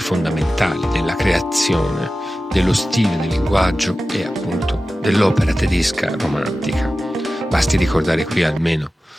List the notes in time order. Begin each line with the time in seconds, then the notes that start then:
Already playing: C4 D4 F4 G#4
0.05 D3
0.14 G2 G#3, closed hi-hat
0.30 G#2 A#3, closed hi-hat
0.41 A#2 D4 F4 G#4, kick, snare, crash
0.83 A#2 D4 F4 G#4, kick, snare
1.19 A#2 D4 F4 G#4, kick, snare
1.72 A#2 D4 F4 G#4, kick, snare, crash
2.51 C3 A#3 C4 D4 D#4 G4, kick, closed hi-hat, crash, tambourine
2.77 C3, muted clean electric guitar stroke, closed hi-hat
2.94 A#3, closed hi-hat
3.04 A#3 D4 D#4 F4, snare, clap, closed hi-hat, tambourine
3.20 C4
3.31 A#2, muted clean electric guitar stroke, kick, closed hi-hat, tambourine
3.47 D#4, kick, closed hi-hat
3.57 A#2 C4, kick, closed hi-hat, tambourine
3.73 A#2
3.83 muted clean electric guitar stroke, closed hi-hat, tambourine
3.99 A#3, closed hi-hat
4.09 muted clean electric guitar stroke, snare, clap, closed hi-hat, tambourine
4.26 C3
4.36 D2 G3, closed hi-hat, tambourine
4.52 D#2 A#3, closed hi-hat
4.62 F2 A3 C4 D#4 F4 G4, kick, closed hi-hat, tambourine
4.88 G2, muted clean electric guitar stroke, closed hi-hat
5.04 A3, closed hi-hat
5.14 F2 A3 C4 D#4 G4, snare, clap, closed hi-hat, tambourine
5.30 C4
5.40 muted clean electric guitar stroke, kick, closed hi-hat, tambourine
5.57 G2 D#4, kick, closed hi-hat
5.67 F2 C4, kick, closed hi-hat, tambourine
5.84 F2
5.93 muted clean electric guitar stroke, closed hi-hat, tambourine
6.09 A3, closed hi-hat
6.20 muted clean electric guitar stroke, snare, clap, closed hi-hat, tambourine
6.37 G2
6.46 C2 G3, closed hi-hat, tambourine
6.62 D2 A3, closed hi-hat
6.72 C3 A#3 C4 D4 D#4 G4, kick, closed hi-hat, tambourine
6.99 C3, muted clean electric guitar stroke, closed hi-hat
7.15 A#3, closed hi-hat
7.25 A#3 D4 D#4 G4, snare, clap, closed hi-hat, tambourine
7.41 C4
7.51 A#2, muted clean electric guitar stroke, kick, closed hi-hat, tambourine
7.67 D#4, kick, closed hi-hat
7.78 A#2 C4, kick, closed hi-hat, tambourine
7.94 A#2
8.04 muted clean electric guitar stroke, closed hi-hat, tambourine
8.20 A#3, closed hi-hat
8.31 muted clean electric guitar stroke, snare, clap, closed hi-hat, tambourine
8.47 C3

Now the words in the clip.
fondamentali della creazione, dello stile, del linguaggio e appunto dell'opera tedesca romantica. Basti ricordare qui almeno